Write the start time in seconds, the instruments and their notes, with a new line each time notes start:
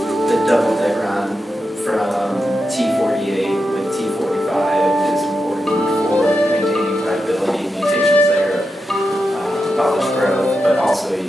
Already playing: hammered dulcimer G3 D4
0.02 hammered dulcimer A2, xiao A4
0.10 xiao G4
0.17 xiao A4
0.61 xiao D5
1.47 xiao C5
1.61 xiao A4
1.76 xiao A4
2.04 xiao D5
2.30 hammered dulcimer C3, xiao C5
2.61 xiao D5
2.75 xiao E5
3.43 hammered dulcimer G3, xiao G4
3.84 xiao A4
4.24 xiao A4
4.48 xiao E5
4.53 hammered dulcimer D3, xiao D5
5.66 hammered dulcimer A2, dizi A4, xiao A4, high woodblock
6.08 dizi C5, xiao C5
6.21 dizi D5, xiao D5
6.62 xiao A4, dizi A4
6.70 dizi C5
6.75 dizi A4, high woodblock
7.75 xiao E5
7.82 dizi D5, xiao D5, high woodblock
8.37 dizi A4
8.43 dizi C5
8.49 dizi A4
8.88 hammered dulcimer G3, dizi G4, xiao G4, high woodblock
9.45 xiao A4, dizi A4, low woodblock
9.88 dizi A4
9.99 hammered dulcimer C3, xiao C5, dizi C5, high woodblock
10.42 dizi C5
10.53 xiao D5
10.58 dizi D5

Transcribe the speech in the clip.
The double degron from T forty-eight with T forty-five is important for maintaining viability, abolish growth, but also